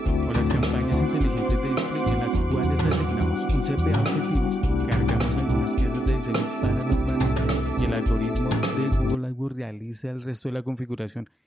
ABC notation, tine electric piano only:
X:1
M:4/4
L:1/8
Q:"Swing 16ths" 1/4=105
K:Clyd
V:1 name="Tine electric piano"
[A,CDEF]3 [A,CDEF]4 [A,CDEF] | [G,B,DEF]3 [G,B,DEF]4 [G,B,DEF] | [A,CDEG]3 [A,CDEG]4 [A,CDEG] | [A,CDEG]3 [A,CDEG]4 [A,CDEG] |]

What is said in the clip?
o las campañas inteligentes de display en las cuales asignamos un CPA objetivo, cargamos algunas piezas de diseño para los banners y el algoritmo de Google AdWords realiza el resto de la configuración,